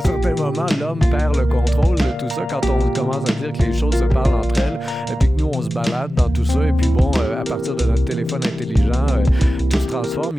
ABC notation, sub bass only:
X:1
M:4/4
L:1/16
Q:"Swing 16ths" 1/4=93
K:Bblyd
V:1 name="Sub bass" clef=bass
B,,,2 z4 C,,4- C,, C,,2 z3 | B,,,2 z4 B,,,4- B,,, B,,,2 z3 | C,,2 z4 D,,4- D,, D,,2 z3 | C,,2 z4 C,,4- C,, C,,2 z3 |]